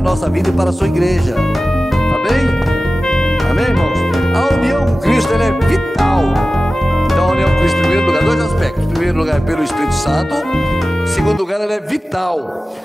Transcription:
0.00 fingered electric bass F1
0.08 tine electric piano D#4, cajon bass
0.26 fingered electric bass F2, cajon slap
0.44 tine electric piano C4, cajon slap
0.54 fingered electric bass F2
0.63 cajon slap
0.81 fingered electric bass D#2, tine electric piano D#4, cajon bass
1.00 tine electric piano F4, cajon slap
1.09 fingered electric bass F1
1.18 cajon bass
1.36 fingered electric bass G#1, tine electric piano D#4, trumpet C#5, cajon slap
1.55 trumpet D#5, cajon slap
1.65 fingered electric bass F1
1.73 tine electric piano C4, cajon slap
1.91 fingered electric bass F1, tine electric piano D#4, trumpet C5, cajon bass
2.29 fingered electric bass F1, tine electric piano C4, trumpet A#4, cajon slap
2.48 cajon bass
2.57 fingered electric bass F1
2.66 tine electric piano D#4, trumpet A#4, cajon bass
2.85 fingered electric bass F1, tine electric piano F4, cajon slap
3.02 trumpet C5, cajon slap
3.12 fingered electric bass F1
3.22 tine electric piano D#4, cajon slap
3.39 fingered electric bass F1, trumpet A#4, cajon slap
3.58 tine electric piano C4, cajon bass
3.67 fingered electric bass F1
3.75 tine electric piano D#4, trumpet C5, cajon bass
3.95 fingered electric bass F2, cajon slap
4.11 tine electric piano C4, trumpet A#4, cajon slap
4.22 fingered electric bass F2
4.33 cajon slap
4.50 fingered electric bass A#1, tine electric piano D#4, cajon bass
4.69 tine electric piano F4, cajon slap
4.78 fingered electric bass F1
4.87 cajon bass
5.04 fingered electric bass D#2, tine electric piano D#4, trumpet C5, cajon slap
5.23 trumpet C#5, cajon slap
5.33 fingered electric bass F1
5.43 tine electric piano C4, cajon slap
5.60 fingered electric bass F1, tine electric piano F4, trumpet A#4, cajon bass
5.80 cajon slap
5.98 fingered electric bass F1, tine electric piano C#4, trumpet G#4, cajon slap
6.15 trumpet G4, cajon bass, cajon slap
6.26 fingered electric bass F1
6.35 tine electric piano D#4, trumpet G#4, cajon bass
6.54 fingered electric bass F1, tine electric piano F4
6.71 trumpet C5, cajon slap
6.81 fingered electric bass F1
6.91 tine electric piano D#4, cajon slap
7.09 fingered electric bass F1, trumpet C#5, cajon slap
7.27 tine electric piano C4, trumpet C5, cajon bass
7.37 fingered electric bass F1
7.47 fingered electric bass F1, tine electric piano D#4, cajon bass
7.65 fingered electric bass F2, cajon slap
7.84 tine electric piano C4, cajon slap
7.93 fingered electric bass F2
8.03 cajon slap
8.21 fingered electric bass D#2, tine electric piano D#4, cajon bass
8.39 tine electric piano F4, cajon slap
8.48 fingered electric bass F1
8.58 cajon bass
8.76 fingered electric bass G#1, tine electric piano D#4, cajon slap
8.95 cajon slap
9.04 fingered electric bass F1
9.14 tine electric piano C4, cajon slap
9.32 fingered electric bass F1, tine electric piano F4, cajon bass
9.51 trumpet F4, cajon slap
9.70 tine electric piano D#4, trumpet G#4, cajon slap
9.88 fingered electric bass F1, tine electric piano F4, cajon slap
10.06 fingered electric bass D#2, tine electric piano D#4, trumpet A#4, cajon slap
10.26 cajon slap
10.43 tine electric piano C4, trumpet C5, cajon slap
10.53 fingered electric bass D#2
10.62 fingered electric bass F1, tine electric piano D#4
10.72 fingered electric bass F2
10.81 trumpet A#4, cajon slap
11.00 cajon slap
11.18 fingered electric bass D#2, tine electric piano F4, trumpet G#4, cajon bass

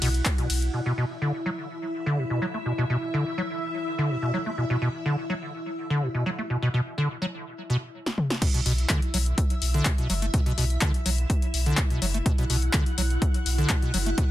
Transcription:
Already playing: string machine E4 F#5
0.02 sub bass B1, acid bass B2, open hi-hat, ride
0.14 closed hi-hat
0.25 kick, clap, closed hi-hat, ride
0.38 acid bass B2, closed hi-hat
0.50 sub bass B1, open hi-hat, ride
0.62 closed hi-hat
0.74 acid bass B2, string machine E4 E5
0.86 acid bass B2
0.98 acid bass B2
1.22 acid bass D3
1.46 acid bass F#3
2.06 acid bass D3
2.18 acid bass B2
2.30 acid bass B2
2.42 acid bass F#3
2.54 acid bass A3
2.66 acid bass B2
2.78 acid bass B2
2.90 acid bass B2
3.14 acid bass D3
3.38 acid bass F#3
3.98 acid bass D3
4.10 acid bass B2
4.22 acid bass B2
4.34 acid bass F#3
4.46 acid bass A3
4.58 acid bass B2
4.70 acid bass B2
4.82 acid bass B2
5.06 acid bass D3
5.30 acid bass F#3
5.90 acid bass D3
6.02 acid bass B2
6.14 acid bass B2
6.26 acid bass F#3
6.38 acid bass A3
6.50 acid bass B2
6.62 acid bass B2
6.74 acid bass B2
6.98 acid bass D3
7.22 acid bass F#3
7.70 acid bass B2
8.06 snare
8.18 mid tom
8.30 snare
8.42 acid bass B2, string machine E4 E5, kick, closed hi-hat, crash
8.54 acid bass B2, closed hi-hat
8.66 sub bass B1, acid bass B2, open hi-hat
8.78 closed hi-hat
8.89 acid bass D3, kick, clap, closed hi-hat
9.02 closed hi-hat
9.14 sub bass B1, acid bass F#3, open hi-hat
9.26 closed hi-hat
9.38 kick, closed hi-hat
9.50 closed hi-hat
9.62 sub bass B1, open hi-hat
9.74 acid bass D3, closed hi-hat
9.85 acid bass B2, kick, clap, closed hi-hat
9.98 acid bass B2, closed hi-hat
10.09 sub bass F#1, acid bass F#3, open hi-hat
10.22 acid bass A3, closed hi-hat
10.34 acid bass B2, kick, closed hi-hat
10.46 acid bass B2, closed hi-hat
10.58 sub bass B1, acid bass B2, open hi-hat
10.70 closed hi-hat
10.81 acid bass D3, kick, clap, closed hi-hat
10.94 closed hi-hat
11.06 sub bass B1, acid bass F#3, open hi-hat
11.18 closed hi-hat
11.30 kick, closed hi-hat
11.42 closed hi-hat
11.54 sub bass B1, open hi-hat
11.66 acid bass D3, closed hi-hat
11.77 acid bass B2, kick, clap, closed hi-hat
11.90 acid bass B2, closed hi-hat
12.02 sub bass F#1, acid bass F#3, open hi-hat
12.14 acid bass A3, closed hi-hat
12.26 acid bass B2, string machine F#5, kick, closed hi-hat
12.38 acid bass B2, closed hi-hat
12.50 sub bass B1, acid bass B2, open hi-hat
12.62 closed hi-hat
12.73 acid bass D3, kick, clap, closed hi-hat
12.86 closed hi-hat
12.98 sub bass B1, acid bass F#3, open hi-hat
13.10 closed hi-hat
13.22 kick, closed hi-hat
13.34 closed hi-hat
13.46 sub bass B1, open hi-hat
13.58 acid bass D3, closed hi-hat
13.69 acid bass B2, kick, clap, closed hi-hat
13.82 acid bass B2, closed hi-hat
13.94 sub bass F#1, acid bass F#3, open hi-hat
14.06 acid bass A3, closed hi-hat
14.18 acid bass B2, kick, closed hi-hat

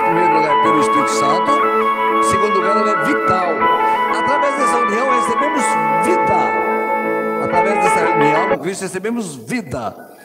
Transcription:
0.00 steel-string acoustic guitar A3 C#4 E4 A4, bagpipes A4, tin whistle A5
0.12 steel-string acoustic guitar A4, bagpipes B4, tin whistle A5
0.17 steel-string acoustic guitar A2 A3 C#4 E4, bagpipes A4
0.31 steel-string acoustic guitar A3 C#4 E4, bagpipes A4 B4
0.37 steel-string acoustic guitar A4
0.47 steel-string acoustic guitar C#4 E4 A4, bagpipes B4 C#5, tin whistle B5
0.63 steel-string acoustic guitar A2 A3 C#4 E4 A4, bagpipes C#5, tin whistle C#6
0.77 bagpipes E5
0.82 steel-string acoustic guitar C#4 E4 A4, bagpipes C#5
0.86 tin whistle C#6
0.95 steel-string acoustic guitar A3 C#4 E4 A4
1.01 tin whistle E6
1.08 steel-string acoustic guitar E4 A4, bagpipes C#5 E5
1.12 steel-string acoustic guitar A2 A3 C#4, tin whistle C#6
1.26 steel-string acoustic guitar A3 C#4 E4, bagpipes B4 E5
1.30 steel-string acoustic guitar A4, tin whistle B5
1.45 steel-string acoustic guitar C#4 E4 A4, bagpipes C#5, tin whistle C#6
1.60 steel-string acoustic guitar A2 A3 C#4 E4 A4, bagpipes E5 F#5, tin whistle E6
1.77 steel-string acoustic guitar C#4 E4 A4, bagpipes C#5
1.81 tin whistle C#6
1.93 steel-string acoustic guitar A3 C#4 E4 A4
1.97 tin whistle B5
2.08 steel-string acoustic guitar A3 C#4 E4 A4, bagpipes E5
2.12 steel-string acoustic guitar A2, bagpipes C#5, tin whistle C#6
2.28 steel-string acoustic guitar A3 C#4 E4
2.44 steel-string acoustic guitar C#4 E4 A4, tin whistle C#6
2.61 steel-string acoustic guitar A2 A3 C#4 E4 A4, bagpipes E5, tin whistle F#6
2.67 tin whistle E6
2.78 steel-string acoustic guitar C#4 E4 A4
2.94 steel-string acoustic guitar A3 C#4 E4 A4, tin whistle F#6
3.09 steel-string acoustic guitar A2 A3 C#4 E4 A4, bagpipes E5 F#5
3.13 tin whistle F#6
3.17 tin whistle E6
3.26 steel-string acoustic guitar A3 C#4 E4, bagpipes E5 F#5
3.31 steel-string acoustic guitar A4
3.42 steel-string acoustic guitar C#4 E4 A4, bagpipes D5 E5
3.60 steel-string acoustic guitar G#3 B3 E4 G#4, bagpipes B4, tin whistle B5
3.78 steel-string acoustic guitar B3 E4 G#4, bagpipes A4, tin whistle A5
3.92 steel-string acoustic guitar G#3 B3 E4 G#4, bagpipes B4, tin whistle B5
4.08 steel-string acoustic guitar G#3 B3 E4 G#4, bagpipes B4 C#5, tin whistle C#6
4.13 tin whistle B5
4.26 steel-string acoustic guitar G#3 B3 E4 G#4
4.40 steel-string acoustic guitar B3 E4 G#4, bagpipes C#5, tin whistle C#6
4.56 steel-string acoustic guitar G#3 B3 E4 G#4, bagpipes D5, tin whistle D6
4.73 steel-string acoustic guitar E4 G#4, bagpipes D5 E5
4.78 steel-string acoustic guitar B3, tin whistle D6
4.90 steel-string acoustic guitar G#3 B3 E4 G#4
5.06 steel-string acoustic guitar G#3 B3 E4 G#4, bagpipes C#5, tin whistle C#6
5.24 steel-string acoustic guitar G#3 B3 E4 G#4, bagpipes B4, tin whistle B5
5.36 bagpipes C#5, tin whistle C#6
5.40 steel-string acoustic guitar B3 E4 G#4, bagpipes B4, tin whistle B5
5.56 steel-string acoustic guitar A3 C#4 E4 B4, bagpipes A4, tin whistle A5
5.74 steel-string acoustic guitar C#4 E4 B4
5.88 steel-string acoustic guitar A3 C#4 E4 B4
6.04 steel-string acoustic guitar A3 C#4 E4 B4
6.23 steel-string acoustic guitar A3 C#4 B4
6.38 steel-string acoustic guitar C#4 E4 B4
6.54 steel-string acoustic guitar A3 C#4 E4 B4
6.71 steel-string acoustic guitar C#4 E4 B4
6.85 steel-string acoustic guitar A3 C#4 E4 B4
7.02 steel-string acoustic guitar A3 C#4 E4 B4
7.21 steel-string acoustic guitar A3 C#4 E4 B4
7.36 steel-string acoustic guitar C#4 E4 B4
7.50 steel-string acoustic guitar A2 A3 C#4 E4, five-string banjo A4, bagpipes B4, bodhran
7.54 steel-string acoustic guitar A4, bagpipes A4, tin whistle A5
7.70 steel-string acoustic guitar C#4 E4 A4, five-string banjo G#4, bagpipes G#4
7.74 tin whistle G#5
7.84 steel-string acoustic guitar A3 E4, five-string banjo A4, bagpipes A4, tin whistle A5, bodhran
7.89 steel-string acoustic guitar A4
7.94 bagpipes B4, bodhran
8.01 steel-string acoustic guitar A2 A3 C#4 E4 A4, five-string banjo A4, bagpipes A4, tin whistle B5, bodhran
8.08 tin whistle A5
8.19 steel-string acoustic guitar A3 C#4 E4 A4, bodhran
8.36 steel-string acoustic guitar C#4 E4, bagpipes B4, tin whistle B5, bodhran
8.49 steel-string acoustic guitar A2 A3 C#4 E4 A4, five-string banjo C#5, bagpipes C#5 E5, bodhran

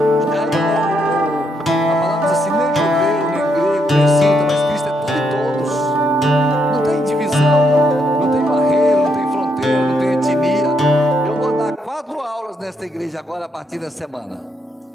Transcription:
Already playing: guzheng D3, hammered dulcimer A3 C4 D4 E4 G4, xiao A4
0.25 hammered dulcimer D4, xiao D5
0.47 hammered dulcimer G4
0.52 guzheng E3, hammered dulcimer E4, xiao E5
0.77 xiao A5
0.83 hammered dulcimer G4, xiao G5
0.91 hammered dulcimer G4
0.99 hammered dulcimer G4
1.05 hammered dulcimer G4
1.12 hammered dulcimer G4
1.19 hammered dulcimer G4
1.25 hammered dulcimer G4
1.66 guzheng E3, hammered dulcimer E4, xiao E5
2.22 hammered dulcimer D4, xiao D5
2.50 hammered dulcimer D4, xiao D5
2.76 guzheng E3, hammered dulcimer E4
2.80 xiao E5
3.21 hammered dulcimer E4
3.29 xiao E5
3.35 hammered dulcimer D4, xiao D5
3.89 guzheng D3, hammered dulcimer D4
3.97 xiao D5
4.21 guzheng A3
4.49 guzheng D4
5.08 guzheng C3, hammered dulcimer C4
5.12 xiao C5
5.54 hammered dulcimer C4
5.67 hammered dulcimer D4, xiao D5
5.95 hammered dulcimer D4, xiao D5
6.22 guzheng D3, hammered dulcimer D4, xiao D5
6.51 hammered dulcimer C4, xiao C5
6.78 hammered dulcimer A3, xiao A4
7.29 guzheng D3, xiao E5
7.34 hammered dulcimer D4, xiao D5
7.74 hammered dulcimer D4 E4
7.91 xiao C5
8.00 xiao D5
8.07 xiao C5
8.15 xiao D5
8.22 hammered dulcimer C4, xiao C5
8.40 hammered dulcimer E4, xiao E5
8.46 hammered dulcimer D4, xiao D5
9.04 hammered dulcimer G4, xiao G5
9.57 hammered dulcimer D4
9.62 guzheng C3, hammered dulcimer C4, xiao C5
10.22 hammered dulcimer D4, xiao D5
10.65 hammered dulcimer E4
10.79 guzheng D3, hammered dulcimer D4, xiao D5
11.11 xiao C5
11.32 hammered dulcimer A3, xiao C5
11.38 xiao A4

